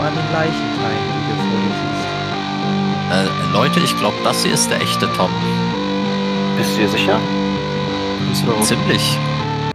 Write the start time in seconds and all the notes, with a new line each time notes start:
Already playing: D2 A2 D3 G4
0.15 D2 A2 D3 F4
0.45 D2 A2 D3
0.77 G2 D3 G3 G4
1.09 G2 D3 G3
1.39 G2 D3 G3 A#4
1.69 G2 D3 G3 F4
2.01 G2 D3 G3
2.32 G2 D3 G3 G4
2.63 G2 D3 G3
2.93 G2 D3 G3
3.23 G2 D3 G3 D5
3.55 A#2 F3 A#3 D5
3.86 A#2 F3 A#3
4.04 C5
4.18 A#2 F3 A#3
4.48 A#2 F3 A#3 A#4
4.72 C5
4.80 A#2 F3 A#3 D5
5.10 A#2 F3 A#3
5.28 A#4
5.42 A#2 F3 A#3
5.72 G2 D3 G3 B4
6.03 G2 D3 G3
6.35 G2 D3 G3
6.65 G2 D3 G3
6.95 G2 D3 G3
7.26 G2 D3 G3
7.56 G2 D3 G3
7.87 G2 D3 G3
8.18 G2 D3 G3
8.48 D2 A2 D3 C5
8.79 D2 A2 D3 C5
9.09 D2 A2 D3
9.40 D2 A2 D3 A4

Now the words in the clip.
an den Leichenteilen, die du hier vor dir siehst. Äh, Leute, ich glaube, das hier ist der echte Tom. Bist du dir sicher? Kommst du darauf? Ziemlich.